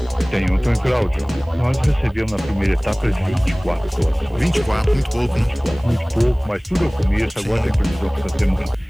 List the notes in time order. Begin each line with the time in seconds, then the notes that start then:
Already playing: B1
0.10 closed hi-hat
0.20 snare, closed hi-hat
0.48 B1, kick
0.65 closed hi-hat
0.75 closed hi-hat
0.92 C#2
1.02 kick
1.19 closed hi-hat
1.29 snare, closed hi-hat
1.47 E2
1.74 C#2, closed hi-hat
1.84 kick, closed hi-hat
2.28 closed hi-hat
2.38 C#2, snare, closed hi-hat
2.56 C#2
2.66 kick
2.83 C#2, closed hi-hat
2.93 G#1, closed hi-hat
3.21 F#2
3.37 kick, closed hi-hat
3.47 snare, closed hi-hat
3.65 G#1
3.92 B1, closed hi-hat
4.02 C#2, kick, closed hi-hat
4.30 B1
4.46 closed hi-hat
4.56 snare, closed hi-hat
4.84 B1, kick
5.01 closed hi-hat
5.11 closed hi-hat
5.28 C#2
5.39 kick
5.56 closed hi-hat
5.66 snare, closed hi-hat
5.83 E2
6.10 C#2, closed hi-hat
6.20 kick, closed hi-hat
6.65 closed hi-hat
6.75 C#2, snare, closed hi-hat
6.92 C#2
7.03 kick
7.20 C#2, closed hi-hat
7.30 closed hi-hat
7.57 C#2
7.74 kick, closed hi-hat
7.84 C#2, snare, closed hi-hat
8.29 C#2, closed hi-hat
8.39 C#2, kick, closed hi-hat
8.66 B1, tambourine